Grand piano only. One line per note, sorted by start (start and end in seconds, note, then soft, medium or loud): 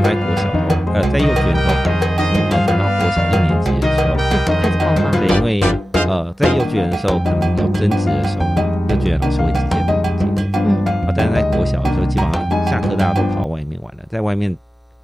0.05 0.18 F3 medium
0.05 0.18 F4 medium
0.05 0.19 F5 medium
0.21 0.48 B3 medium
0.21 0.48 B4 medium
0.21 0.48 D5 medium
0.54 0.81 D#3 loud
0.54 0.81 D#4 medium
0.54 0.81 D#5 medium
0.87 1.14 G#3 medium
0.87 1.14 G#4 medium
0.87 1.14 C5 medium
1.19 1.46 D#3 loud
1.19 1.47 D#4 loud
1.19 1.47 D#5 loud
1.53 1.66 G3 medium
1.53 1.67 G4 medium
1.53 1.67 A#4 medium
1.69 1.82 G3 medium
1.69 1.82 G4 medium
1.69 1.83 A#4 medium
1.86 2.12 D#3 loud
1.86 2.13 D#4 medium
1.86 2.13 D#5 medium
2.19 2.45 D#3 medium
2.19 2.46 D#4 medium
2.19 2.46 D#5 loud
2.51 2.64 F3 loud
2.51 2.65 F4 loud
2.51 2.65 F5 loud
2.68 2.81 F3 medium
2.68 2.81 F4 medium
2.68 2.81 F5 medium
2.84 3.11 B3 medium
2.84 3.11 B4 medium
2.84 3.11 D5 medium
3.16 3.43 D#3 medium
3.16 3.43 D#4 medium
3.16 3.44 D5 medium
3.50 3.76 G#3 medium
3.50 3.76 G#4 medium
3.50 3.77 C5 medium
3.82 4.09 D#3 loud
3.82 4.09 D#4 loud
3.82 4.09 D#5 medium
4.15 4.28 G3 medium
4.15 4.28 G4 medium
4.15 4.28 A#4 medium
4.31 4.45 G3 medium
4.31 4.45 G4 medium
4.31 4.45 A#4 medium
4.48 4.75 D#3 medium
4.48 4.75 D#4 medium
4.48 4.75 D#5 loud
4.81 5.08 D#3 loud
4.81 5.08 D#4 loud
4.81 5.08 D#5 medium
5.13 5.26 F3 medium
5.13 5.27 F4 loud
5.13 5.27 F5 loud
5.29 5.40 D4 loud
5.29 5.40 F4 loud
5.29 5.40 G4 loud
5.62 5.73 D4 loud
5.62 5.72 F4 loud
5.62 5.72 G4 loud
5.94 6.05 D#4 loud
5.94 6.05 F4 loud
5.94 6.05 G#4 loud
6.43 6.54 D#4 loud
6.43 6.54 F4 loud
6.43 6.54 G#4 loud
6.59 6.82 D#3 medium
6.59 6.82 A#3 medium
6.59 6.82 D4 medium
6.76 7.07 F5 medium
7.09 7.25 G5 medium
7.25 7.88 F3 medium
7.25 7.88 G3 medium
7.25 7.88 D#4 medium
7.25 7.42 D#5 medium
7.90 8.53 F3 medium
7.90 8.53 B3 medium
7.90 8.54 D4 medium
8.07 8.38 F5 medium
8.40 8.57 G5 loud
8.56 9.03 G3 medium
8.56 9.04 G#3 medium
8.56 9.04 D#4 medium
8.56 8.73 D#5 medium
9.22 9.85 D#3 medium
9.22 9.85 A#3 soft
9.22 9.85 D4 medium
9.39 9.70 F5 medium
9.71 9.88 G5 loud
9.88 10.35 G3 medium
9.88 10.35 G#3 medium
9.88 10.36 D#4 medium
9.88 9.98 D#5 medium
10.54 11.01 F3 medium
10.54 11.01 B3 medium
10.54 11.01 D4 medium
10.54 10.70 F5 medium
10.70 10.86 D5 medium
10.86 11.32 F5 medium
11.18 11.66 G3 medium
11.18 11.66 G#3 medium
11.18 11.66 D#4 medium
11.36 11.82 D#5 medium
11.84 12.07 D#3 medium
11.84 12.07 A#3 soft
11.84 12.07 D4 medium
12.19 12.34 A#5 medium
12.35 12.50 G5 medium
12.51 12.98 G3 medium
12.51 12.98 G#3 medium
12.51 12.98 D#4 medium
12.51 12.97 G#5 loud
13.01 13.44 G5 loud
13.16 13.38 F3 medium
13.16 13.38 B3 soft
13.16 13.39 D4 medium